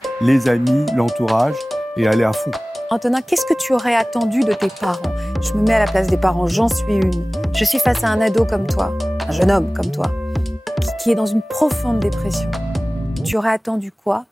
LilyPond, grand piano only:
\new Staff \with { instrumentName = "Grand piano" } { \time 4/4 \key a \minor \tempo 4 = 144 c''4. d''8 e''8 d''4 c''8 | d''8. c''16 c''8 d''8 e''8 d''4. | c''4. d''8 e''8 d''4 c''8 | d''8. c''16 c''8 d''8 e''8 d''4. |
c''4. d''8 e''8 d''4 c''8 | d''8. c''16 c''8 d''8 e''8 d''4. | c''4. d''8 e''8 d''4 c''8 | d''8. c''16 c''8 d''8 e''8 d''4. | }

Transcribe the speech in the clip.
Les amis, l'entourage, et aller à fond. Antonin, qu'est-ce que tu aurais attendu de tes parents? Je me mets à la place des parents, j'en suis une. Je suis face à un ado comme toi, un jeune homme comme toi, qui, qui est dans une profonde dépression. Tu aurais attendu quoi?